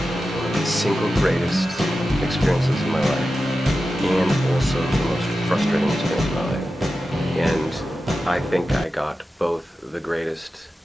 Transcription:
0.00 0.53 A#2 medium
0.00 0.54 F3 medium
0.00 0.54 A#3 loud
0.22 ride medium
0.54 0.84 G#2 loud
0.54 0.84 D#3 loud
0.54 0.85 G#3 loud
0.54 snare loud
0.54 ride loud
0.85 1.16 A#2 medium
0.85 1.16 F3 loud
0.85 1.17 A#3 loud
0.85 ride medium
1.16 1.48 F2 loud
1.16 1.48 C3 medium
1.16 1.48 F3 loud
1.16 kick loud
1.16 snare loud
1.16 ride medium
1.48 muted distorted electric guitar stroke medium
1.48 ride medium
1.78 2.10 A#2 loud
1.78 2.11 F3 loud
1.78 2.11 A#3 loud
1.78 snare loud
1.78 ride medium
2.10 2.42 G2 loud
2.10 2.42 D3 loud
2.10 2.42 G3 loud
2.10 kick medium
2.10 ride medium
2.41 2.67 F2 medium
2.41 2.67 C3 medium
2.41 kick loud
2.41 snare loud
2.41 ride medium
2.72 3.04 G#2 medium
2.72 3.04 D#3 medium
2.72 3.05 G#3 loud
2.72 ride medium
3.02 3.66 C3 medium
3.02 3.67 G3 loud
3.02 3.67 C4 loud
3.02 snare loud
3.02 ride medium
3.34 ride medium
3.66 3.98 A#2 medium
3.66 3.99 F3 loud
3.66 3.99 A#3 loud
3.66 kick loud
3.66 snare loud
3.66 ride loud
3.98 4.29 G2 medium
3.98 4.30 D3 medium
3.98 4.30 G3 loud
3.98 ride medium
4.29 4.55 F2 medium
4.29 4.56 C3 medium
4.29 snare loud
4.29 ride loud
4.60 4.91 F2 loud
4.60 4.92 C3 loud
4.60 4.93 F3 loud
4.60 kick loud
4.60 ride medium
4.92 5.55 A#2 medium
4.92 5.55 F3 medium
4.92 5.56 A#3 loud
4.92 kick loud
4.92 snare loud
4.92 ride loud
5.24 ride medium
5.55 5.86 G#2 medium
5.55 5.86 D#3 medium
5.55 5.86 G#3 loud
5.55 snare medium
5.86 6.17 A#2 medium
5.86 6.18 F3 medium
5.86 6.18 A#3 medium
5.86 snare medium
6.04 snare medium
6.17 6.43 F2 medium
6.17 6.44 C3 medium
6.17 6.44 F3 loud
6.17 kick loud
6.17 snare loud
6.17 floor tom medium
6.50 floor tom medium
6.81 snare loud
6.81 floor tom medium
7.11 7.38 F2 medium
7.11 7.38 C3 medium
7.11 7.38 F3 loud
7.11 floor tom medium
7.44 snare loud
7.44 floor tom medium
7.75 floor tom medium
8.07 snare loud
8.07 floor tom medium
8.38 floor tom medium
8.70 8.84 F2 medium
8.70 8.84 C3 medium
8.70 8.84 F3 medium
8.70 kick loud
8.70 snare loud
8.70 floor tom medium

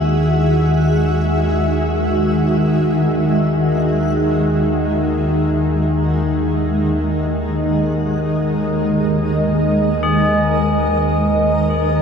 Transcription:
0.00 12.02 D#2 medium
0.00 12.02 D#3 medium
0.00 12.02 G#3 medium
0.00 2.25 F#4 medium
0.00 4.96 F#4 medium
0.00 6.20 G#4 medium
0.00 6.52 E5 medium
0.00 12.02 F#5 medium
5.86 12.02 A#4 medium
6.13 12.02 D#5 medium
10.03 12.02 G#4 medium

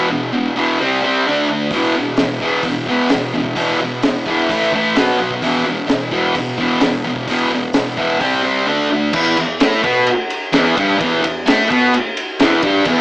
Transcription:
0.09 0.30 E2 medium
0.09 0.30 B2 medium
0.33 0.54 E2 medium
0.33 0.54 B2 medium
0.56 0.78 E2 loud
0.56 0.78 B2 loud
0.56 0.78 E3 loud
0.79 1.01 C3 medium
0.79 1.02 G3 loud
0.79 1.02 C4 loud
1.02 1.24 C3 medium
1.02 1.25 G3 loud
1.02 1.25 C4 loud
1.26 1.47 D3 medium
1.26 1.48 A3 medium
1.26 1.48 D4 medium
1.49 1.70 D3 medium
1.49 1.70 A3 medium
1.71 1.94 E2 medium
1.71 1.94 B2 medium
1.71 1.94 E3 loud
1.71 kick loud
1.71 open hi-hat medium
1.96 2.16 E2 medium
1.96 2.16 B2 medium
2.17 2.39 E2 medium
2.17 2.39 B2 medium
2.17 snare loud
2.17 open hi-hat medium
2.40 2.62 E2 loud
2.40 2.63 B2 medium
2.40 2.63 E3 loud
2.40 kick medium
2.63 2.85 E2 medium
2.63 2.85 B2 medium
2.63 kick loud
2.63 open hi-hat medium
2.86 3.09 E2 medium
2.86 3.09 B2 medium
2.86 3.10 E3 medium
2.86 kick medium
3.09 3.32 E2 medium
3.09 3.32 B2 medium
3.09 snare loud
3.09 open hi-hat medium
3.34 3.54 E2 medium
3.34 3.55 B2 medium
3.44 kick medium
3.56 3.78 E2 medium
3.56 3.78 B2 loud
3.56 3.79 E3 medium
3.56 kick medium
3.56 open hi-hat medium
3.79 4.00 E2 medium
3.79 4.01 B2 medium
4.02 4.24 E2 medium
4.02 4.24 B2 medium
4.02 snare loud
4.02 open hi-hat medium
4.26 4.48 E2 loud
4.26 4.48 B2 medium
4.26 4.49 E3 loud
4.26 kick medium
4.49 4.71 A2 medium
4.49 4.71 E3 medium
4.49 4.72 A3 loud
4.49 kick loud
4.49 open hi-hat medium
4.72 4.95 A2 medium
4.72 4.95 E3 medium
4.72 4.95 A3 loud
4.72 kick medium
4.96 5.18 B2 medium
4.96 5.18 F#3 medium
4.96 5.18 B3 loud
4.96 snare loud
4.96 open hi-hat medium
5.19 5.40 B2 medium
5.19 5.40 F#3 medium
5.31 kick medium
5.42 5.64 E2 medium
5.42 5.65 B2 medium
5.42 5.65 E3 loud
5.42 kick medium
5.42 open hi-hat medium
5.66 5.86 E2 medium
5.66 5.87 B2 medium
5.87 6.09 E2 medium
5.87 6.09 B2 medium
5.87 snare loud
5.87 open hi-hat medium
6.11 6.33 E2 loud
6.11 6.34 B2 loud
6.11 6.34 E3 loud
6.11 kick medium
6.35 6.56 E2 medium
6.35 6.56 B2 medium
6.35 kick loud
6.35 open hi-hat medium
6.58 6.80 E2 medium
6.58 6.81 B2 loud
6.58 6.81 E3 loud
6.58 kick medium
6.80 7.02 E2 medium
6.80 7.03 B2 medium
6.80 snare loud
6.80 open hi-hat medium
7.04 7.26 E2 medium
7.04 7.26 B2 medium
7.16 kick medium
7.28 7.50 E2 medium
7.28 7.50 B2 loud
7.28 7.50 E3 medium
7.28 kick medium
7.28 open hi-hat medium
7.51 7.72 E2 medium
7.51 7.72 B2 medium
7.73 7.95 E2 medium
7.73 7.95 B2 medium
7.73 snare loud
7.73 open hi-hat medium
7.97 8.19 E2 medium
7.97 8.19 B2 loud
7.97 8.20 E3 loud
7.97 kick medium
8.20 8.41 C3 medium
8.20 8.42 G3 loud
8.20 8.43 C4 loud
8.20 kick loud
8.20 open hi-hat medium
8.43 8.65 C3 medium
8.43 8.66 G3 loud
8.43 8.66 C4 loud
8.67 8.89 D3 medium
8.67 8.89 A3 medium
8.67 8.90 D4 medium
8.90 9.11 D3 medium
8.90 9.12 A3 medium
9.13 9.36 E2 medium
9.13 9.37 E3 loud
9.13 kick loud
9.13 crash loud
9.37 9.56 E2 medium
9.37 ride medium
9.60 9.82 A2 medium
9.60 9.83 A3 loud
9.60 snare loud
9.60 ride medium
9.83 10.06 B2 loud
9.83 10.06 B3 loud
9.83 kick loud
9.83 ride medium
10.07 ride loud
10.30 ride medium
10.53 10.76 E2 medium
10.53 10.76 E3 medium
10.53 snare loud
10.53 ride loud
10.77 10.98 G2 medium
10.77 11.00 G3 medium
10.77 kick loud
10.77 ride medium
10.98 11.21 E2 loud
10.98 11.23 E3 loud
10.98 kick loud
10.98 ride loud
11.22 11.42 E2 medium
11.22 ride medium
11.46 11.68 A2 medium
11.46 11.69 A3 loud
11.46 snare loud
11.46 ride loud
11.69 11.92 B2 medium
11.69 11.93 B3 loud
11.69 kick loud
11.69 ride medium
11.94 ride loud
12.17 ride medium
12.39 12.62 E2 medium
12.39 12.63 E3 loud
12.39 snare loud
12.39 ride loud
12.62 12.85 G2 medium
12.62 12.86 G3 loud
12.62 kick loud
12.62 ride medium
12.85 13.00 E2 loud
12.85 13.00 E3 loud
12.85 kick loud
12.85 crash medium

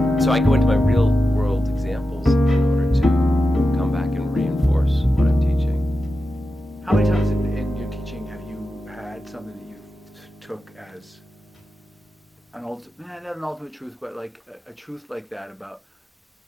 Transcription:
0.00 0.41 G#1 medium
0.00 0.43 C3 soft
0.00 0.20 D#3 medium
0.00 2.27 F3 medium
0.00 0.45 G3 medium
0.00 0.46 A#3 loud
0.00 0.18 C4 medium
0.00 2.27 C#4 medium
0.00 2.27 D#4 medium
0.18 1.70 D#3 medium
0.18 1.69 C4 medium
0.45 0.81 G#1 medium
0.45 2.22 C3 medium
0.45 2.22 G3 soft
0.45 2.22 A#3 medium
0.84 0.96 G1 medium
0.97 2.22 G#1 medium
2.26 2.86 C#2 medium
2.26 3.00 C#3 medium
2.26 3.03 A#3 medium
2.91 3.02 C2 medium
3.03 4.59 C#2 medium
3.03 4.34 D#3 soft
3.03 3.53 F3 medium
3.03 3.53 A#3 medium
3.03 3.57 C4 medium
3.55 6.29 C#3 medium
3.55 4.35 A#3 medium
4.35 4.60 D#3 soft
4.35 4.60 F3 soft
4.35 4.60 A#3 soft
4.63 5.01 C#2 medium
5.04 5.17 C2 medium
5.17 6.88 C#2 medium
5.17 5.99 D#3 soft
5.17 5.99 F3 soft
5.17 5.99 A#3 soft
6.90 11.50 G#1 medium
6.90 11.51 G#1 medium
6.90 11.48 G#3 medium
6.90 11.50 D#4 medium
6.90 11.51 G4 medium
6.90 11.52 C5 medium

